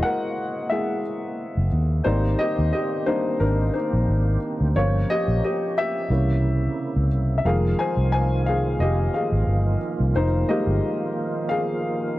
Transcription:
Already playing: G#3 A#3 E4 F#4 C5 D#5
0.03 A#4 F#5
0.70 G#3 A#3 E4 G#4 E5
1.57 F#1
1.72 D#2
2.04 G#1 D#3 G3 A#3 C4 D#4 G4 C5 D5
2.39 G4 D#5
2.59 D#2
2.73 G4 D#5
3.06 G3 A#3 C4 D4 D#4 C5
3.40 G#1 D4 A#4
3.74 D#4 C5
3.93 A#1
4.08 G#1
4.61 D2
4.75 G1 F3 A#3 C#4 F4 C#5
5.10 G4 D#5
5.28 A#1
5.44 G4 D#5
5.78 G4 E5
6.09 C2 C3 C#3 E3 A#3 C#4 E4
6.96 C#2
7.12 C2
7.38 E5
7.44 F1 D#3 F3 G#3 A#3 F4 G#4 F5
7.79 C5 G#5
7.97 C2
8.12 C5 G#5
8.46 G#4 F5
8.80 F1 G4 D#5
9.14 G#4 F5
9.32 G#1
9.47 G1
10.00 C2
10.15 F1 D#4 C5
10.49 D#3 G3 G#3 A#3 G4 D#5
10.67 G1
11.49 G#4 F5

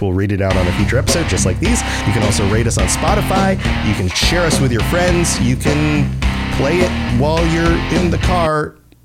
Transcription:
0.50 C1 C2 G2 C3, kick, open hi-hat
0.79 C1 C2 G2, open hi-hat
1.07 D#1 D#2 A#2 D#3, snare, open hi-hat
1.37 C1 C2 G2, open hi-hat
1.65 C1 C2 G2 C3, kick, open hi-hat
1.94 open hi-hat
2.22 D#1 D#2 A#2 D#3, snare, open hi-hat
2.50 C1 C2 G2, open hi-hat
2.79 C1 C2 G2 C3, kick, open hi-hat
3.08 F1 F2 C3 F3, kick, open hi-hat
3.35 C1 C2 G2, snare, open hi-hat
3.65 D#1 D#2 A#2 D#3, kick, open hi-hat
3.93 muted distorted electric guitar stroke, muted overdriven electric guitar stroke, open hi-hat
4.21 G1 G2 D3 G3, kick, open hi-hat
4.51 C1 C2 G2, snare, open hi-hat
4.79 C1 C2 G2 C3, kick, open hi-hat
5.08 C1 C2 G2 C3, kick, open hi-hat
5.36 C1 C2 G2, open hi-hat
5.65 D#1 D#2 A#2 D#3, snare, open hi-hat
5.95 C1 C2 G2, open hi-hat
6.22 C1 C2 G2 C3, kick, open hi-hat
6.52 open hi-hat
6.79 D#1 D#2 A#2 D#3, snare, open hi-hat
7.08 C1 C2 G2, open hi-hat
7.37 C1 C2 G2 C3, kick, open hi-hat
7.65 F1 F2 C3 F3, kick, open hi-hat
7.95 C1 C2 G2, snare, open hi-hat
8.23 D#1 D#2 A#2 D#3, kick, open hi-hat

